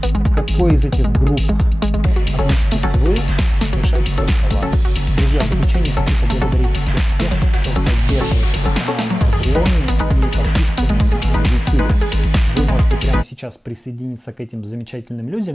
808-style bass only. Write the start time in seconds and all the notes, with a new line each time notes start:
0.03 G#1
0.14 G#1
0.37 G#1
0.48 G#1
0.59 G#1
0.82 G#1
0.92 G#1
1.04 G#1
1.27 G#1
1.37 G#1
1.49 G#1
1.71 G#1
1.82 G#1
1.94 G#1
2.16 F#1
2.27 F#1
2.38 F#1
2.61 F#1
2.72 F#1
2.83 F#1
3.06 F#1
3.16 F#1
3.28 F#1
3.50 F#1
3.61 F#1
3.73 F#1
3.95 F#1
4.06 F#1
4.18 F#1
4.40 F#1
4.51 F#1
4.62 F#1
4.85 F#1
4.96 F#1
5.07 F#1
5.30 F#1
5.40 F#1
5.52 F#1
5.74 F#1
5.85 F#1
5.97 F#1
6.19 F#1
6.30 F#1
6.42 F#1
6.64 F#1
6.75 F#1
6.86 F#1
7.09 F#1
7.19 F#1
7.31 F#1
7.54 F#1
7.64 F#1
7.76 F#1
7.98 F#1
8.09 F#1
8.21 F#1
8.43 F#1
8.54 F#1
8.66 F#1
9.33 G#1
9.43 G#1
9.55 G#1
9.78 G#1
9.88 G#1
10.00 G#1
10.22 G#1
10.33 G#1
10.45 G#1
10.67 G#1
10.78 G#1
10.89 G#1
11.12 G#1
11.22 G#1
11.34 G#1
11.57 G#1
11.67 G#1
11.79 G#1
12.01 G#1
12.12 G#1
12.24 G#1
12.46 G#1
12.57 G#1
12.68 G#1
12.91 G#1
13.02 G#1
13.13 G#1